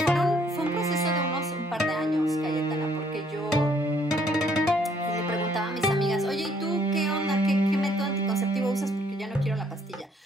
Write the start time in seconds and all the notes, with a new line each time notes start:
0.07 F3 F4, darbuka dum
0.66 darbuka tek
1.80 D#3 D#4
2.40 darbuka ka
3.52 D3 D4, darbuka dum
4.11 D#3 D#4, darbuka tek
4.18 D#4
4.27 D#4
4.34 D#4
4.41 D#4
4.48 D#4
4.56 D#4
4.67 F3 F4
5.28 darbuka tek
5.83 G3 G4, darbuka dum
6.45 darbuka tek
7.03 darbuka ka
7.61 darbuka ka
8.19 darbuka ka
8.78 darbuka ka
9.35 darbuka dum
9.93 darbuka tek